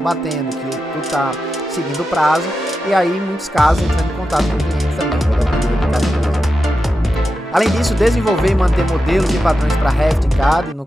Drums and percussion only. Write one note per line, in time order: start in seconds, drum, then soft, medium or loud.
0.11 closed hi-hat soft
0.31 closed hi-hat medium
0.52 closed hi-hat medium
0.72 closed hi-hat medium
1.04 closed hi-hat soft
1.06 closed hi-hat medium
1.10 closed hi-hat medium
1.13 closed hi-hat medium
1.33 closed hi-hat medium
1.54 closed hi-hat medium
1.74 closed hi-hat soft
1.94 closed hi-hat medium
2.15 closed hi-hat soft
2.35 closed hi-hat medium
2.67 closed hi-hat soft
2.69 closed hi-hat medium
2.73 closed hi-hat medium
3.58 kick loud
3.58 closed hi-hat medium
3.58 crash loud
3.78 kick medium
3.78 closed hi-hat medium
3.99 closed hi-hat medium
4.10 cross-stick medium
4.30 cross-stick medium
4.30 closed hi-hat soft
4.33 closed hi-hat medium
4.36 snare loud
4.36 closed hi-hat medium
4.39 closed hi-hat medium
4.60 closed hi-hat medium
4.71 closed hi-hat soft
4.80 closed hi-hat medium
5.01 closed hi-hat medium
5.21 kick loud
5.21 closed hi-hat medium
5.41 closed hi-hat medium
5.62 closed hi-hat medium
5.73 cross-stick medium
5.93 cross-stick medium
5.93 closed hi-hat medium
5.96 closed hi-hat medium
6.00 snare loud
6.00 closed hi-hat medium
6.03 closed hi-hat medium
6.23 closed hi-hat medium
6.34 closed hi-hat soft
6.43 closed hi-hat medium
6.64 closed hi-hat medium
6.84 kick loud
6.84 closed hi-hat medium
7.05 kick medium
7.05 closed hi-hat medium
7.25 closed hi-hat medium
7.36 cross-stick medium
7.57 cross-stick soft
7.57 closed hi-hat soft
7.59 closed hi-hat medium
7.63 snare loud
7.63 closed hi-hat medium
7.66 closed hi-hat medium
7.86 closed hi-hat medium
7.97 closed hi-hat soft
8.07 closed hi-hat medium
8.27 closed hi-hat medium
8.48 kick loud
8.48 closed hi-hat medium
8.68 closed hi-hat soft
8.88 closed hi-hat medium
9.00 cross-stick medium
9.20 cross-stick medium
9.20 closed hi-hat medium
9.22 closed hi-hat medium
9.26 snare loud
9.26 closed hi-hat medium
9.29 closed hi-hat medium
9.50 closed hi-hat medium
9.61 closed hi-hat soft
9.70 closed hi-hat medium
9.90 closed hi-hat medium
10.11 kick loud
10.11 closed hi-hat medium
10.31 kick medium
10.31 closed hi-hat medium
10.52 closed hi-hat medium
10.63 cross-stick medium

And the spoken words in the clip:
batendo, que tudo está seguindo o prazo. E aí, em muitos casos, entrando em contato com o cliente também. Vai depender de cada empresa. Né? Além disso, desenvolver e manter modelos e padrões para Revit e CAD, no